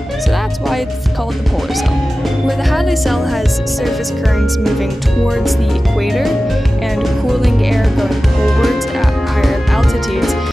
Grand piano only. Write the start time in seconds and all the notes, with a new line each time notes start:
1.85 C#3 C#4 D#4 F4 C5
2.17 C#4 D#4 F4 C5
2.49 C#4 D#4 F4 C5
2.65 C#4 D#4 F4 C5
3.05 C#4 D#4 F4 C#5
3.46 A#2 C#4 G#4 A#4 C5
3.77 C#4 G#4 A#4 D#5
4.09 C#4 G#4 A#4 C5
4.24 C#4 G#4 A#4 C#5
4.65 C#4 G#4 A#4 C5
5.05 F4 F#4 G#4 A#4
5.36 F4 F#4 G#4 A#4
5.68 F4 F#4 G#4 A#4
5.85 G#2 C#4 F#4 G#4 A#4
6.24 C#4 F#4 G#4 C#5
6.64 G#2 C#4 F4 G#4 C#5
6.96 C#4 F4 G#4 C#5
7.29 C#4 F4 G#4 C5
7.45 G#2 C#4 F#4 G#4 A#4
7.69 F5
7.85 C#4 F#4 G#4 C#5 F#5
7.97 A#5
8.23 C#3 C4 C#4 F4 G#4 C5
8.56 C4 C#4 F4 G#4 C5
8.88 C4 C#4 F4 G#4 C5
9.04 C4 C#4 F4 G#4 D#5
9.35 C4 C#4 F4 G#4 C5
9.67 C4 C#4 F4 G#4 C5
9.83 D3 A#3 D4 F4 G#4 A#4
10.15 A#3 D4 F4 G#4 C5
10.46 A#3 D4 F4 G#4 C5